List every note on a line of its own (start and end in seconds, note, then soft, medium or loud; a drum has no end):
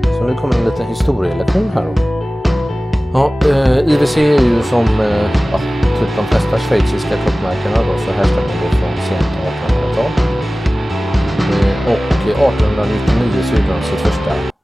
0.03 0.45 A1 loud
0.03 0.28 E4 medium
0.03 0.27 B4 medium
0.03 kick medium
0.03 closed hi-hat medium
0.28 0.52 F#4 medium
0.28 0.51 A4 medium
0.51 0.73 C2 medium
0.51 0.76 E4 medium
0.51 0.76 B4 medium
0.51 kick loud
0.51 snare loud
0.51 closed hi-hat medium
0.76 0.97 A1 medium
0.76 1.22 F#4 medium
0.76 1.22 A4 medium
1.00 1.21 E2 medium
1.00 kick medium
1.00 closed hi-hat medium
1.24 1.45 C2 medium
1.24 1.70 E4 medium
1.24 1.70 G4 medium
1.48 1.69 B1 medium
1.48 kick loud
1.48 snare loud
1.48 closed hi-hat medium
1.72 1.93 A1 medium
1.72 1.97 D4 medium
1.72 1.97 F#4 medium
1.96 2.38 A1 medium
1.96 2.21 E4 medium
1.96 2.20 B4 medium
1.96 kick medium
1.96 closed hi-hat medium
2.21 2.45 F#4 medium
2.21 2.45 A4 medium
2.45 2.66 B1 medium
2.45 2.69 E4 medium
2.45 2.69 B4 medium
2.45 kick medium
2.45 snare loud
2.45 closed hi-hat medium
2.69 2.90 A1 medium
2.69 3.15 F#4 medium
2.69 3.14 A4 medium
2.93 3.14 E2 medium
2.93 kick medium
2.93 closed hi-hat medium
3.17 3.58 C2 medium
3.17 3.63 E4 soft
3.17 3.63 G4 medium
3.41 kick medium
3.41 snare medium
3.41 closed hi-hat medium
3.66 4.27 A1 medium
3.66 3.91 D4 soft
3.66 3.89 F#4 medium
3.66 kick loud
3.89 4.14 A2 medium
3.89 4.14 D3 medium
3.89 4.14 D4 medium
3.89 4.14 E4 medium
3.89 4.14 F#4 medium
3.89 4.13 A4 medium
3.89 4.14 B4 medium
3.89 closed hi-hat medium
4.14 4.38 D4 soft
4.14 4.39 E4 medium
4.14 4.38 F#4 medium
4.14 4.38 A4 medium
4.38 4.62 D2 medium
4.38 4.62 A2 medium
4.38 4.62 D3 medium
4.38 4.63 D4 medium
4.38 4.62 E4 medium
4.38 4.62 F#4 medium
4.38 4.63 F#4 medium
4.38 4.61 A4 medium
4.38 4.62 B4 medium
4.38 kick loud
4.38 snare loud
4.38 closed hi-hat medium
4.62 4.83 F#2 medium
4.62 4.84 D4 soft
4.62 4.86 E4 medium
4.62 5.08 F#4 medium
4.62 4.85 F#4 soft
4.62 4.87 A4 soft
4.62 5.08 A4 medium
4.86 5.07 A2 medium
4.86 5.10 D4 medium
4.86 5.10 E4 medium
4.86 5.11 F#4 medium
4.86 5.09 A4 medium
4.86 kick medium
4.86 closed hi-hat medium
5.10 5.31 E2 medium
5.10 5.34 D4 soft
5.10 5.35 E4 medium
5.10 5.56 E4 soft
5.10 5.35 F#4 soft
5.10 5.56 G4 medium
5.10 5.35 A4 medium
5.34 5.55 C2 medium
5.34 5.59 A2 medium
5.34 5.59 D3 medium
5.34 5.59 D4 medium
5.34 5.59 E4 medium
5.34 5.59 F#4 medium
5.34 5.58 A4 medium
5.34 kick loud
5.34 snare medium
5.34 closed hi-hat medium
5.59 5.79 B1 medium
5.59 5.84 D4 medium
5.59 5.83 D4 soft
5.59 5.83 E4 medium
5.59 5.83 F#4 medium
5.59 5.84 F#4 soft
5.59 5.83 A4 soft
5.83 6.24 A1 medium
5.83 6.07 A2 medium
5.83 6.08 D3 medium
5.83 6.08 D4 medium
5.83 6.07 E4 medium
5.83 6.07 F#4 medium
5.83 6.08 F#4 medium
5.83 6.06 A4 medium
5.83 6.07 B4 medium
5.83 kick loud
5.83 closed hi-hat medium
6.07 6.31 D4 soft
6.07 6.31 E4 medium
6.07 6.31 F#4 medium
6.07 6.31 A4 medium
6.07 open hi-hat medium
6.31 6.52 A1 medium
6.31 6.55 A2 medium
6.31 6.56 D3 medium
6.31 6.56 D4 medium
6.31 6.55 E4 medium
6.31 6.55 F#4 medium
6.31 6.53 A4 medium
6.31 6.55 B4 medium
6.31 kick loud
6.31 snare loud
6.31 closed hi-hat medium
6.54 6.76 B1 medium
6.54 6.77 D4 soft
6.54 6.79 E4 medium
6.54 7.01 F#4 medium
6.54 6.78 F#4 soft
6.54 6.79 A4 soft
6.54 7.01 A4 medium
6.54 open hi-hat medium
6.78 7.00 A2 medium
6.78 7.03 D4 medium
6.78 7.03 E4 medium
6.78 7.04 F#4 medium
6.78 7.02 A4 medium
6.78 kick medium
6.78 closed hi-hat medium
7.03 7.45 A1 medium
7.03 7.27 D4 soft
7.03 7.28 E4 medium
7.03 7.50 E4 medium
7.03 7.27 F#4 medium
7.03 7.49 G4 medium
7.03 7.27 A4 soft
7.03 open hi-hat medium
7.27 7.52 A2 medium
7.27 7.52 D3 medium
7.27 7.52 D4 medium
7.27 7.51 E4 medium
7.27 7.52 F#4 medium
7.27 7.50 A4 medium
7.27 kick loud
7.27 snare loud
7.27 closed hi-hat medium
7.51 7.73 G1 medium
7.51 7.77 D4 soft
7.51 7.76 D4 soft
7.51 7.76 E4 medium
7.51 7.76 F#4 medium
7.51 7.76 F#4 soft
7.51 7.76 A4 medium
7.51 open hi-hat medium
7.76 8.17 A1 medium
7.76 8.00 A2 medium
7.76 8.00 D3 medium
7.76 8.01 D4 medium
7.76 8.00 E4 medium
7.76 8.00 F#4 medium
7.76 7.98 A4 medium
7.76 8.00 B4 medium
7.76 kick loud
7.76 closed hi-hat medium
8.00 8.24 D4 soft
8.00 8.24 E4 medium
8.00 8.24 F#4 medium
8.00 8.24 A4 medium
8.00 open hi-hat medium
8.23 8.45 B1 medium
8.23 8.48 A2 medium
8.23 8.48 D3 medium
8.23 8.49 D4 medium
8.23 8.48 E4 medium
8.23 8.49 F#4 medium
8.23 8.48 F#4 medium
8.23 8.47 A4 medium
8.23 8.48 B4 medium
8.23 kick loud
8.23 snare loud
8.23 closed hi-hat medium
8.48 8.69 A1 medium
8.48 8.71 D4 soft
8.48 8.72 E4 medium
8.48 8.94 F#4 medium
8.48 8.72 F#4 soft
8.48 8.72 A4 medium
8.48 8.94 A4 medium
8.48 open hi-hat medium
8.72 8.93 A2 medium
8.72 8.96 D4 medium
8.72 8.96 E4 medium
8.72 8.96 F#4 medium
8.72 8.95 A4 medium
8.72 kick medium
8.72 closed hi-hat medium
8.96 9.17 F#2 loud
8.96 9.20 D4 soft
8.96 9.21 E4 soft
8.96 9.43 E4 medium
8.96 9.20 F#4 soft
8.96 9.42 G4 medium
8.96 9.21 A4 medium
8.96 open hi-hat medium
9.20 9.41 E2 medium
9.20 9.45 A2 medium
9.20 9.45 D3 medium
9.20 9.45 D4 medium
9.20 9.44 E4 medium
9.20 9.45 F#4 medium
9.20 9.43 A4 medium
9.20 kick loud
9.20 snare medium
9.20 closed hi-hat medium
9.44 9.66 D2 medium
9.44 9.70 D4 soft
9.44 9.67 D4 soft
9.44 9.68 E4 soft
9.44 9.69 F#4 medium
9.44 9.68 F#4 soft
9.44 9.69 A4 soft
9.44 open hi-hat medium
9.68 10.10 A1 medium
9.68 9.93 A2 medium
9.68 9.93 D3 medium
9.68 9.93 D4 medium
9.68 9.92 E4 medium
9.68 9.93 F#4 medium
9.68 9.91 A4 medium
9.68 9.93 B4 medium
9.68 kick loud
9.68 closed hi-hat medium
9.92 10.16 D4 soft
9.92 10.17 E4 soft
9.92 10.16 F#4 medium
9.92 10.17 F#4 medium
9.92 10.17 A4 medium
9.92 open hi-hat medium
10.16 10.38 B1 medium
10.16 10.41 A2 medium
10.16 10.41 D3 medium
10.16 10.42 D4 medium
10.16 10.40 E4 medium
10.16 10.41 F#4 medium
10.16 10.39 A4 medium
10.16 10.41 B4 medium
10.16 kick medium
10.16 snare loud
10.16 closed hi-hat medium
10.41 10.62 A1 medium
10.41 10.63 D4 soft
10.41 10.65 E4 medium
10.41 10.87 F#4 medium
10.41 10.64 F#4 soft
10.41 10.65 A4 medium
10.41 10.87 A4 medium
10.41 open hi-hat medium
10.64 10.87 A2 medium
10.64 10.89 D4 soft
10.64 10.89 E4 medium
10.64 10.89 F#4 medium
10.64 10.88 A4 medium
10.64 kick medium
10.64 closed hi-hat medium
10.89 11.32 F#2 medium
10.89 11.13 D4 soft
10.89 11.14 E4 soft
10.89 11.36 E4 medium
10.89 11.14 F#4 soft
10.89 11.36 G4 medium
10.89 11.14 A4 medium
10.89 open hi-hat medium
11.14 11.38 A2 medium
11.14 11.38 D3 medium
11.14 11.39 D4 medium
11.14 11.38 E4 medium
11.14 11.39 F#4 medium
11.14 11.37 A4 medium
11.14 kick medium
11.14 snare soft
11.26 snare soft
11.39 11.59 B1 medium
11.39 11.63 D4 soft
11.39 11.63 E4 soft
11.39 11.63 F#4 medium
11.39 11.63 F#4 soft
11.39 11.63 A4 medium
11.39 snare medium
11.51 snare medium
11.62 12.20 C2 medium
11.62 11.87 C3 medium
11.62 11.87 E3 medium
11.62 11.87 G3 medium
11.62 11.87 C4 medium
11.62 11.87 E4 medium
11.62 11.86 E4 medium
11.62 11.87 G4 loud
11.62 11.85 D5 medium
11.62 kick loud
11.62 crash medium
11.86 12.10 G3 soft
11.86 12.11 C4 medium
11.86 12.11 E4 medium
11.86 12.12 B4 medium
11.86 12.11 D5 medium
11.86 open hi-hat medium
12.10 12.35 C3 medium
12.10 12.35 E3 medium
12.10 12.36 G3 medium
12.10 12.35 C4 medium
12.10 12.35 E4 medium
12.10 12.35 G4 medium
12.10 12.35 C5 medium
12.10 12.33 D5 medium
12.10 kick medium
12.10 snare loud
12.10 closed hi-hat medium
12.34 12.56 C2 medium
12.34 12.58 G3 soft
12.34 12.59 C4 medium
12.34 12.59 E4 soft
12.34 12.81 F#4 soft
12.34 12.81 A4 medium
12.34 12.59 D5 soft
12.34 open hi-hat medium
12.59 12.80 G1 medium
12.59 12.83 G3 soft
12.59 12.84 C4 medium
12.59 12.83 E4 medium
12.59 12.82 D5 medium
12.59 kick loud
12.59 closed hi-hat medium
12.83 13.04 C2 loud
12.83 13.08 G3 soft
12.83 13.08 C4 medium
12.83 13.08 E4 medium
12.83 13.08 E4 soft
12.83 13.08 G4 medium
12.83 13.08 D5 soft
12.83 open hi-hat medium
13.07 13.29 C2 medium
13.07 13.32 C3 medium
13.07 13.32 E3 medium
13.07 13.32 G3 medium
13.07 13.33 C4 medium
13.07 13.32 D4 medium
13.07 13.31 E4 medium
13.07 13.32 F#4 medium
13.07 13.31 D5 medium
13.07 kick medium
13.07 snare medium
13.07 closed hi-hat medium
13.32 13.53 C2 medium
13.32 13.55 G3 soft
13.32 13.57 C4 medium
13.32 13.56 C4 soft
13.32 13.56 E4 medium
13.32 13.56 D5 medium
13.32 open hi-hat medium
13.56 14.25 D2 loud
13.56 13.80 D3 medium
13.56 13.81 G3 medium
13.56 13.81 C4 medium
13.56 13.81 D4 medium
13.56 13.80 G4 medium
13.56 13.79 A4 medium
13.56 kick loud
13.56 closed hi-hat medium
13.80 14.04 C4 soft
13.80 14.05 G4 medium
13.80 14.04 A4 medium
13.80 14.05 B4 medium
13.80 14.04 D5 medium
13.80 open hi-hat medium
14.04 14.28 D3 medium
14.04 14.29 G3 medium
14.04 14.29 C4 medium
14.04 14.29 G4 medium
14.04 14.27 A4 medium
14.04 14.29 C5 medium
14.04 kick loud
14.04 snare loud
14.04 closed hi-hat medium
14.28 14.49 C2 medium
14.28 14.51 C4 soft
14.28 14.51 F#4 medium
14.28 14.51 G4 medium
14.28 14.51 A4 soft
14.28 14.51 A4 medium
14.28 open hi-hat medium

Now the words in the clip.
Så nu kommer en liten historielektion här då. Ja, eh, IWC är ju som eh, ja, typ de flesta schweiziska klockmärkena då så härstammar det från sent 1800-tal. Eh, och 1899 så gjorde de sitt första